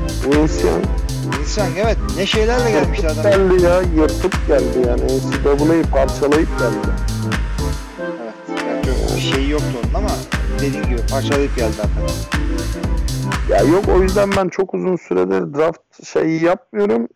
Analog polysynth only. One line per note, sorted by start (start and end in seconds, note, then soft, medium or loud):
0.47 0.81 F3 medium
0.47 0.81 C4 medium
0.47 0.81 D4 medium
0.47 0.81 E4 medium
0.47 0.81 A4 loud
0.83 0.93 G3 medium
0.83 0.93 C4 medium
0.83 0.93 D4 medium
0.83 0.93 E4 medium
0.83 0.93 B4 loud
1.22 1.35 G3 medium
1.22 1.35 C4 medium
1.22 1.35 D4 medium
1.22 1.35 E4 medium
1.22 1.35 B4 medium
1.58 1.68 G3 medium
1.58 1.68 C4 medium
1.58 1.68 D4 medium
1.58 1.68 E4 medium
1.58 1.68 B4 medium
1.98 2.10 G#3 medium
1.98 2.10 C4 medium
1.98 2.10 D#4 medium
1.98 2.10 G4 medium
1.98 2.10 D#5 medium
2.47 2.81 G#3 medium
2.47 2.81 C4 medium
2.47 2.81 D#4 medium
2.47 2.81 G4 medium
2.47 2.81 A#4 loud
2.83 2.93 G3 medium
2.83 2.93 B3 medium
2.83 2.93 C#4 medium
2.83 2.93 E4 medium
2.83 2.93 A4 loud
3.22 3.35 G3 medium
3.22 3.35 B3 medium
3.22 3.35 C#4 medium
3.22 3.35 E4 medium
3.22 3.35 A4 medium
3.58 3.68 F3 medium
3.58 3.68 C4 medium
3.58 3.68 D4 medium
3.58 3.68 E4 medium
3.58 3.68 A4 medium
3.97 4.10 F3 medium
3.97 4.10 C4 medium
3.97 4.10 D4 medium
3.97 4.10 E4 medium
3.97 4.10 C5 medium
4.47 4.81 F3 medium
4.47 4.81 C4 medium
4.47 4.81 D4 medium
4.47 4.81 E4 medium
4.47 4.81 A4 loud
4.83 4.93 G3 medium
4.83 4.93 C4 medium
4.83 4.93 D4 medium
4.83 4.93 E4 medium
4.83 4.93 B4 loud
5.22 5.34 G3 medium
5.22 5.34 C4 medium
5.22 5.35 D4 medium
5.22 5.35 E4 medium
5.22 5.35 B4 medium
5.58 5.68 G3 medium
5.58 5.68 C4 medium
5.58 5.68 D4 medium
5.58 5.68 E4 medium
5.58 5.68 B4 medium
5.97 6.09 G#3 medium
5.97 6.10 C4 medium
5.97 6.10 D#4 medium
5.97 6.10 G4 medium
5.97 6.10 D#5 medium
6.47 6.81 G#3 medium
6.47 6.81 C4 medium
6.47 6.81 D#4 medium
6.47 6.81 G4 medium
6.47 6.81 A#4 loud
6.83 6.93 G3 medium
6.83 6.93 B3 medium
6.83 6.93 C#4 medium
6.83 6.93 E4 medium
6.83 6.93 A4 loud
7.22 7.34 G3 medium
7.22 7.34 B3 medium
7.22 7.35 C#4 medium
7.22 7.35 E4 medium
7.22 7.35 A4 medium
7.58 7.68 F3 medium
7.58 7.68 C4 medium
7.58 7.68 D4 medium
7.58 7.68 E4 medium
7.58 7.68 A4 medium
7.97 8.09 F3 medium
7.97 8.10 C4 medium
7.97 8.10 D4 medium
7.97 8.10 E4 medium
7.97 8.10 C5 medium
8.47 8.80 F3 medium
8.47 8.81 C4 medium
8.47 8.81 D4 medium
8.47 8.81 E4 medium
8.47 8.81 A4 loud
8.83 8.93 G3 medium
8.83 8.93 C4 medium
8.83 8.93 D4 medium
8.83 8.93 E4 medium
8.83 8.93 B4 loud
9.22 9.34 G3 medium
9.22 9.35 C4 medium
9.22 9.35 D4 medium
9.22 9.35 E4 medium
9.22 9.35 B4 medium
9.58 9.68 G3 medium
9.58 9.68 C4 medium
9.58 9.68 D4 medium
9.58 9.68 E4 medium
9.58 9.68 B4 medium
9.97 10.09 G#3 medium
9.97 10.10 C4 medium
9.97 10.10 D#4 medium
9.97 10.10 G4 medium
9.97 10.10 D#5 medium
10.33 10.43 G#3 medium
10.33 10.43 C4 medium
10.33 10.43 D#4 medium
10.33 10.43 G4 medium
10.33 10.43 A#4 medium
10.48 10.60 G#3 medium
10.48 10.60 C4 medium
10.48 10.60 D#4 medium
10.48 10.60 G4 medium
10.48 10.60 C5 medium
10.72 10.81 G#3 medium
10.72 10.81 C4 medium
10.72 10.81 D#4 medium
10.72 10.81 G4 medium
10.72 10.81 C5 medium
10.83 10.93 G3 medium
10.83 10.93 B3 medium
10.83 10.93 C#4 medium
10.83 10.93 E4 medium
10.83 10.93 A4 loud
11.22 11.35 G3 medium
11.22 11.35 B3 medium
11.22 11.35 C#4 medium
11.22 11.35 E4 medium
11.22 11.35 A4 medium
11.58 11.68 F3 medium
11.58 11.68 C4 medium
11.58 11.68 D4 medium
11.58 11.68 E4 medium
11.58 11.68 A4 medium
11.97 12.10 F3 medium
11.97 12.10 C4 medium
11.97 12.10 D4 medium
11.97 12.10 E4 medium
11.97 12.10 C5 medium
12.33 12.43 F3 medium
12.33 12.43 C4 medium
12.33 12.43 D4 medium
12.33 12.43 E4 medium
12.33 12.43 A4 medium
12.48 12.60 F3 medium
12.48 12.60 C4 medium
12.48 12.60 D4 medium
12.48 12.60 E4 medium
12.48 12.60 B4 medium
12.73 12.81 F3 medium
12.73 12.81 C4 medium
12.73 12.81 D4 medium
12.73 12.81 E4 medium
12.73 12.81 B4 medium
12.83 12.93 G3 medium
12.83 12.93 C4 medium
12.83 12.93 D4 medium
12.83 12.93 E4 medium
12.83 12.94 B4 loud
13.22 13.35 G3 medium
13.22 13.35 C4 medium
13.22 13.35 D4 medium
13.22 13.35 E4 medium
13.22 13.35 B4 medium
13.58 13.68 G3 medium
13.58 13.68 C4 medium
13.58 13.68 D4 medium
13.58 13.68 E4 medium
13.58 13.68 B4 medium
13.97 14.10 G#3 medium
13.97 14.10 C4 medium
13.97 14.10 D#4 medium
13.97 14.10 G4 medium
13.97 14.10 D#5 medium
14.33 14.38 G#3 medium
14.33 14.38 C4 medium
14.33 14.38 D#4 medium
14.33 14.38 G4 medium
14.33 14.38 A#4 medium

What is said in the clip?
Vince Young Vince Young evet ne şeylerle gelmişti adam. geldi ya. Yırtıp geldi yani. NCAA'yı parçalayıp geldi. Evet. Gerçi Evet. şeyi yoktu onun ama dediğin gibi parçalayıp geldi hakikaten. Ya yok o yüzden ben çok uzun süredir draft şeyi yapmıyorum.